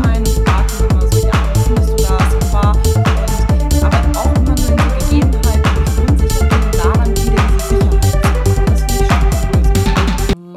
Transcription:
<<
  \new Staff \with { instrumentName = "Supersaw synth" } { \time 4/4 \key d \dorian \tempo 4 = 139 e''16 a'16 a'16 a'16 g''16 a'16 f''16 a'16 r16 a'16 a'16 e''16 a'16 d''16 a'16 a'16 | e''16 a'16 a'16 a'16 g''16 a'16 f''16 a'16 r16 a'16 a'16 f''16 a'16 e''16 a'16 a'16 | d''16 d'16 d'16 d'16 f''16 d'16 e''16 d'16 r16 d'16 d'16 d''16 d'16 c''16 d'16 d'16 | f''16 a'16 a'16 a'16 a''16 a'16 g''16 a'16 r16 a'16 a'16 f''16 a'16 e''16 a'16 a'16 |
d''16 g'16 g'16 g'16 f''16 g'16 e''16 g'16 r16 g'16 g'16 d''16 g'16 b'16 g'16 g'16 | d''16 g'16 g'16 g'16 f''16 g'16 e''16 g'16 r16 g'16 g'16 a''16 g'16 a''16 g'16 g'16 | }
  \new Staff \with { instrumentName = "Analog synth bass" } { \clef bass \time 4/4 \key d \dorian r8 a,,16 a,,16 r16 a,,16 r16 a,,16 r16 a,,16 a,16 a,,16 r8 a,16 a,,16 | r8 a,,16 a,,16 r16 a,,16 r16 a,,16 r16 a,,16 e,16 a,16 r8 g,,16 a,,16 | r8 d,16 d,16 r16 d,16 r16 d,16 r16 d,16 d,,16 d,16 r8 d,,16 d,16 | r8 d,16 d,16 r16 d,16 r16 d,16 r16 d,16 d,,16 d,16 r8 d,,16 d,16 |
r8 g,,16 g,,16 r16 g,,16 r16 g,,16 r16 g,,16 g,16 g,,16 r8 g,16 g,,16 | r8 g,,16 g,,16 r16 g,,16 r16 g,,16 r16 g,,16 g,16 g,,16 r8 g,,16 g,,16 | }
  \new DrumStaff \with { instrumentName = "Drums" } \drummode { \time 4/4 <hh bd>16 hh16 hho16 hh16 <hc hh bd>16 hh16 hho16 hh16 <hh bd>16 hh16 hho16 hh16 <hc hh bd>16 hh16 hho16 hh16 | <hh bd>16 hh16 hho16 hh16 <hc hh bd>16 hh16 <hho bd>16 hh16 <hh bd>16 hh16 hho16 hh16 <hc hh bd>16 hh16 hho16 hh16 | <hh bd>16 hh16 hho16 hh16 <hc hh bd>16 hh16 hho16 hh16 <hh bd>16 hh16 hho16 hh16 <hc hh bd>16 hh16 hho16 hh16 | <hh bd>16 hh16 hho16 hh16 <hc hh bd>16 hh16 <hho bd>16 hh16 <hh bd>16 hh16 hho16 hh16 <hc hh bd>16 hh16 hho16 hh16 |
<hh bd>16 hh16 hho16 hh16 <hc hh bd>16 hh16 hho16 hh16 <hh bd>16 hh16 hho8 <hc hh bd>16 hh16 hho16 hh16 | <hh bd>16 hh16 hho16 hh16 <hc hh bd>16 hh16 <hho bd>16 hh16 <hh bd>16 hh16 <hho sn>16 <hh sn>16 <hc hh bd sn>16 <hh sn>16 hho16 <hh sn>16 | }
>>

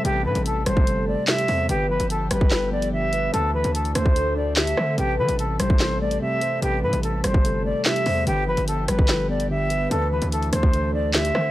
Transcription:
<<
  \new Staff \with { instrumentName = "Flute" } { \time 4/4 \key a \minor \tempo 4 = 146 g'8 b'8 a'8 c''4 d''8 e''4 | g'8 b'8 a'8 b'4 d''8 e''4 | a'8 b'8 a'8 c''4 d''8 e''4 | g'8 b'8 a'8 c''4 d''8 e''4 |
g'8 b'8 a'8 c''4 d''8 e''4 | g'8 b'8 a'8 b'4 d''8 e''4 | a'8 b'8 a'8 c''4 d''8 e''4 | }
  \new Staff \with { instrumentName = "Soft synth lead" } { \time 4/4 \key a \minor b'4 r4 a'4 g'8 c''8 | b'4 r4 a'4 g'8 b'8 | b'4 r4 a'4 g'8 c''8 | b'4 r4 a'4 g'8 c''8 |
b'4 r4 a'4 g'8 c''8 | b'4 r4 a'4 g'8 b'8 | b'4 r4 a'4 g'8 c''8 | }
  \new Staff \with { instrumentName = "String section" } { \time 4/4 \key a \minor << { a'1 | g'1 | a'1~ | a'1~ |
a'1 | g'1 | a'1 | } \\ { <g c'>1 | <f b>1 | <e d'>1 | <g c'>1~ |
<g c'>1 | <f b>1 | <e d'>1 | } >> }
  \new Staff \with { instrumentName = "Synth keys" } { \clef bass \time 4/4 \key a \minor <c a>8 e8 c8 g8 c8 a8 c4 | d8 f8 d8 g8 d8 b8 d4 | d8 e8 d8 a8 d8 d'8 d4 | c8 e8 c8 g8 c8 a8 c4 |
c8 e8 c8 g8 c8 a8 c4 | d8 f8 d8 g8 d8 b8 d4 | d8 e8 d8 a8 d8 d'8 d4 | }
  \new Staff \with { instrumentName = "808-style bass" } { \clef bass \time 4/4 \key a \minor a,,8 a,16 a,,8. g,,4~ g,,16 r8. e,8 | g,,8. g,,8. g,,2~ g,,8 | d,8. d,8. d,2 d8 | a,,8 e16 a,,8. a,,4. r4 |
a,,8 a,16 a,,8. g,,4~ g,,16 r8. e,8 | g,,8. g,,8. g,,2~ g,,8 | d,8. d,8. d,2 d8 | }
  \new DrumStaff \with { instrumentName = "Drums" } \drummode { \time 4/4 hh8. hh16 hh8 <hh ss>16 bd16 hh4 <hc sn>16 hh16 hho8 | hh8. hh16 hh8 <hh ss>16 bd16 <hc sn>8. hh16 r8 hh8 | hh8. hh16 hh16 hh16 <hh ss>16 bd16 hh4 <hc sn>16 hh16 ss8 | hh8. hh16 hh8 <hh ss>16 bd16 <hc sn>8. hh16 r8 hh8 |
hh8. hh16 hh8 <hh ss>16 bd16 hh4 <hc sn>16 hh16 hho8 | hh8. hh16 hh8 <hh ss>16 bd16 <hc sn>8. hh16 r8 hh8 | hh8. hh16 hh16 hh16 <hh ss>16 bd16 hh4 <hc sn>16 hh16 ss8 | }
>>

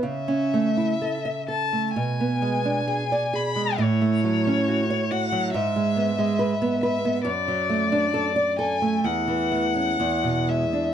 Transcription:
<<
  \new Staff \with { instrumentName = "Violin" } { \time 4/4 \key a \major \tempo 4 = 66 e''4. a''8 gis''4. b''8 | cis''4. fis''8 e''4. e''8 | d''4. gis''8 fis''4. e''8 | }
  \new Staff \with { instrumentName = "Nylon-string guitar" } { \time 4/4 \key a \major cis16 cis'16 a16 e'16 a'16 e''16 a'16 a16 b,16 b16 gis16 d'16 gis'16 d''16 gis'16 gis16 | a,16 a16 fis16 cis'16 fis'16 cis''16 fis'16 fis16 gis,16 gis16 b16 gis16 b'16 b16 b'16 b16 | fis,16 fis16 a16 d'16 a'16 d''16 a'16 a16 e,16 e16 a16 cis'16 e,16 b,16 gis16 d'16 | }
>>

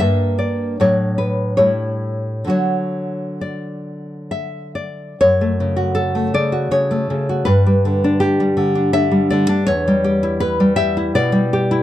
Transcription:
\new Staff \with { instrumentName = "Nylon-string guitar" } { \time 3/4 \key fis \phrygian \tempo 4 = 79 << { e''8 d''8 cis''8 b'8 cis''4 | cis''4 d''4 e''8 d''8 | cis''4 a'8 d''8 cis''4 | b'4 g'4 e''8 d''8 |
cis''4 b'8 e''8 d''4 | } \\ { <g, bes d'>4 <a, fis d'>4 <a, g e'>4 | <d fis fis'>2. | fis,16 a16 cis16 fis'8 a16 cis16 fis'16 cis16 a16 cis16 fis'16 | g,16 g16 d16 d'8 g16 d16 d'16 d16 g16 d16 d'16 |
e,16 g16 g'16 e'8 g16 g'16 e'16 b,16 g16 g'16 e'16 | } >> }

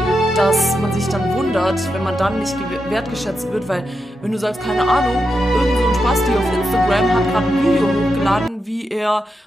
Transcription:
<<
  \new Staff \with { instrumentName = "Violin section" } { \time 3/4 \key b \minor \tempo 4 = 86 a''8. g''8. fis''8 e''8 cis''8 | cis''4 b'4 r4 | fis''4 b''4 a''8 g''16 e''16 | fis''4 cis''4. d''16 e''16 | }
  \new Staff \with { instrumentName = "Violin section" } { \time 3/4 \key b \minor a''8. g''8. fis''8 e''8 cis''8 | cis''4 b'4 r4 | fis''4 b''4 a''8 g''16 e''16 | fis''4 cis''4. d''16 e''16 | }
  \new Staff \with { instrumentName = "Cello section" } { \time 3/4 \key b \minor e,2 fis,4 | b,4 d8. cis8. b,8 | fis'4 b'4 a'8 g'16 e'16 | fis'4 cis'4. d'16 e'16 | }
  \new Staff \with { instrumentName = "Viola section" } { \time 3/4 \key b \minor << { a'8. g'8. fis'8 e'8 cis'8 | cis'4 b4 r4 | d'2. | cis'2. | } \\ { r2. | r2. | fis2.~ | fis2. | } >> }
  \new Staff \with { instrumentName = "Double bass section" } { \clef bass \time 3/4 \key b \minor e,,2 fis,,4 | b,,2~ b,,8 r8 | b,,2. | ais,,2. | }
>>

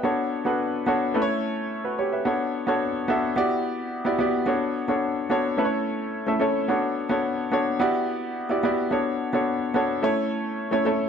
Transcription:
\new Staff \with { instrumentName = "Grand piano" } { \time 4/4 \key b \minor \tempo 4 = 108 << { <b' e''>16 r2. <fis' b'>16 <g' cis''>16 <b' e''>16~ | <b' e''>16 r2. r8. | r1 | r1 |
r1 | } \\ { <b d' fis' a' cis''>8 r16 <b d' fis' a' b'>8 r16 <b d' fis' a' cis''>8 <a cis' e' a' b' cis''>4 r4 | <b d' fis' a' cis''>8 r16 <b d' fis' a' cis''>8 r16 <b d' fis' a' e''>8 <b e' fis' g' d''>4 r16 <b e' fis' g' d''>16 <b e' fis' g' d''>16 r16 | <b d' fis' a' cis''>8 r16 <b d' fis' a' cis''>8 r16 <b d' fis' a' cis''>8 <a cis' e' a' b' cis''>4 r16 <a cis' e' a' e''>16 <a cis' e' a' cis''>16 r16 | <b d' fis' a' cis''>8 r16 <b d' fis' a' cis''>8 r16 <b d' fis' a' cis''>8 <b e' fis' g' d''>4 r16 <b e' fis' g' d''>16 <b e' fis' g' d''>16 r16 |
<b d' fis' a' cis''>8 r16 <b d' fis' a' cis''>8 r16 <b d' fis' a' cis''>8 <a cis' e' a' cis''>4 r16 <a cis' e' a' cis''>16 <a cis' e' a' cis''>16 r16 | } >> }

